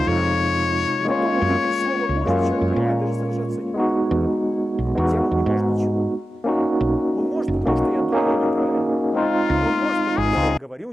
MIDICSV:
0, 0, Header, 1, 4, 480
1, 0, Start_track
1, 0, Key_signature, -5, "major"
1, 0, Tempo, 674157
1, 767, Time_signature, 4, 2, 24, 8
1, 7532, End_track
2, 0, Start_track
2, 0, Title_t, "Muted trumpet"
2, 0, Program_c, 0, 59
2, 53, Note_on_c, 0, 73, 113
2, 768, Note_off_c, 0, 73, 0
2, 773, Note_on_c, 0, 73, 101
2, 1701, Note_off_c, 0, 73, 0
2, 6526, Note_on_c, 0, 65, 100
2, 7247, Note_on_c, 0, 68, 121
2, 7258, Note_off_c, 0, 65, 0
2, 7532, Note_off_c, 0, 68, 0
2, 7532, End_track
3, 0, Start_track
3, 0, Title_t, "Tine electric piano"
3, 0, Program_c, 1, 4
3, 0, Control_c, 1, 64, 127
3, 0, Note_on_c, 1, 48, 67
3, 0, Note_on_c, 1, 56, 69
3, 0, Note_on_c, 1, 60, 79
3, 0, Note_on_c, 1, 63, 66
3, 0, Note_on_c, 1, 65, 82
3, 733, Note_off_c, 1, 56, 0
3, 740, Note_off_c, 1, 48, 0
3, 745, Note_off_c, 1, 63, 0
3, 747, Note_on_c, 1, 56, 84
3, 752, Note_off_c, 1, 65, 0
3, 758, Note_on_c, 1, 58, 74
3, 770, Note_on_c, 1, 61, 75
3, 775, Control_c, 1, 64, 0
3, 777, Note_off_c, 1, 60, 0
3, 783, Note_on_c, 1, 65, 90
3, 882, Control_c, 1, 64, 127
3, 1579, Note_off_c, 1, 56, 0
3, 1585, Note_off_c, 1, 58, 0
3, 1591, Note_off_c, 1, 61, 0
3, 1597, Note_off_c, 1, 65, 0
3, 1605, Note_on_c, 1, 56, 73
3, 1614, Note_on_c, 1, 58, 71
3, 1627, Note_on_c, 1, 61, 67
3, 1638, Note_on_c, 1, 65, 81
3, 2653, Note_off_c, 1, 56, 0
3, 2658, Note_off_c, 1, 58, 0
3, 2664, Note_off_c, 1, 61, 0
3, 2664, Note_on_c, 1, 56, 83
3, 2670, Note_off_c, 1, 65, 0
3, 2678, Note_on_c, 1, 59, 77
3, 2689, Note_on_c, 1, 63, 77
3, 2697, Control_c, 1, 64, 0
3, 2703, Note_on_c, 1, 66, 92
3, 2803, Control_c, 1, 64, 127
3, 3498, Note_off_c, 1, 56, 0
3, 3505, Note_off_c, 1, 59, 0
3, 3510, Note_off_c, 1, 63, 0
3, 3517, Note_off_c, 1, 66, 0
3, 3523, Note_on_c, 1, 56, 74
3, 3531, Note_on_c, 1, 59, 68
3, 3545, Note_on_c, 1, 63, 71
3, 3558, Note_on_c, 1, 66, 90
3, 4345, Note_off_c, 1, 56, 0
3, 4349, Note_off_c, 1, 59, 0
3, 4356, Note_off_c, 1, 63, 0
3, 4362, Note_off_c, 1, 66, 0
3, 4376, Control_c, 1, 64, 0
3, 4488, Control_c, 1, 64, 127
3, 4586, Note_on_c, 1, 58, 82
3, 4599, Note_on_c, 1, 61, 82
3, 4609, Note_on_c, 1, 63, 82
3, 4620, Note_on_c, 1, 66, 95
3, 5419, Note_off_c, 1, 58, 0
3, 5425, Note_off_c, 1, 61, 0
3, 5431, Note_off_c, 1, 63, 0
3, 5436, Note_off_c, 1, 66, 0
3, 5451, Note_on_c, 1, 58, 76
3, 5458, Note_on_c, 1, 61, 69
3, 5465, Note_on_c, 1, 63, 71
3, 5470, Note_on_c, 1, 66, 84
3, 5774, Note_off_c, 1, 58, 0
3, 5782, Note_on_c, 1, 58, 101
3, 5784, Note_off_c, 1, 61, 0
3, 5787, Note_off_c, 1, 63, 0
3, 5790, Note_off_c, 1, 66, 0
3, 5796, Note_on_c, 1, 61, 92
3, 5807, Note_on_c, 1, 63, 88
3, 5817, Note_on_c, 1, 68, 110
3, 6489, Note_off_c, 1, 58, 0
3, 6496, Note_off_c, 1, 61, 0
3, 6502, Note_off_c, 1, 63, 0
3, 6502, Note_on_c, 1, 56, 80
3, 6507, Note_off_c, 1, 68, 0
3, 6515, Note_on_c, 1, 60, 76
3, 6527, Note_on_c, 1, 63, 84
3, 6537, Note_on_c, 1, 65, 99
3, 6538, Control_c, 1, 64, 0
3, 6671, Control_c, 1, 64, 127
3, 7337, Note_off_c, 1, 56, 0
3, 7343, Note_off_c, 1, 60, 0
3, 7349, Note_off_c, 1, 63, 0
3, 7353, Note_on_c, 1, 56, 78
3, 7354, Note_off_c, 1, 65, 0
3, 7366, Note_on_c, 1, 60, 72
3, 7379, Note_on_c, 1, 63, 69
3, 7388, Note_on_c, 1, 65, 87
3, 7532, Note_off_c, 1, 56, 0
3, 7532, Note_off_c, 1, 60, 0
3, 7532, Note_off_c, 1, 63, 0
3, 7532, Note_off_c, 1, 65, 0
3, 7532, End_track
4, 0, Start_track
4, 0, Title_t, "Fretless electric bass"
4, 0, Program_c, 2, 35
4, 49, Note_on_c, 2, 41, 93
4, 598, Note_off_c, 2, 41, 0
4, 1008, Note_on_c, 2, 42, 98
4, 1102, Note_off_c, 2, 42, 0
4, 1488, Note_on_c, 2, 37, 81
4, 1582, Note_off_c, 2, 37, 0
4, 1618, Note_on_c, 2, 42, 92
4, 1779, Note_off_c, 2, 42, 0
4, 1860, Note_on_c, 2, 42, 82
4, 1935, Note_off_c, 2, 42, 0
4, 1967, Note_on_c, 2, 46, 100
4, 2517, Note_off_c, 2, 46, 0
4, 2927, Note_on_c, 2, 40, 93
4, 3021, Note_off_c, 2, 40, 0
4, 3408, Note_on_c, 2, 35, 86
4, 3502, Note_off_c, 2, 35, 0
4, 3543, Note_on_c, 2, 40, 93
4, 3701, Note_off_c, 2, 40, 0
4, 3785, Note_on_c, 2, 40, 82
4, 3857, Note_off_c, 2, 40, 0
4, 3891, Note_on_c, 2, 44, 102
4, 4318, Note_off_c, 2, 44, 0
4, 4846, Note_on_c, 2, 35, 96
4, 4941, Note_off_c, 2, 35, 0
4, 5325, Note_on_c, 2, 30, 86
4, 5420, Note_off_c, 2, 30, 0
4, 5459, Note_on_c, 2, 35, 94
4, 5566, Note_off_c, 2, 35, 0
4, 6762, Note_on_c, 2, 37, 103
4, 6859, Note_off_c, 2, 37, 0
4, 7246, Note_on_c, 2, 32, 82
4, 7341, Note_off_c, 2, 32, 0
4, 7380, Note_on_c, 2, 37, 95
4, 7532, Note_off_c, 2, 37, 0
4, 7532, End_track
0, 0, End_of_file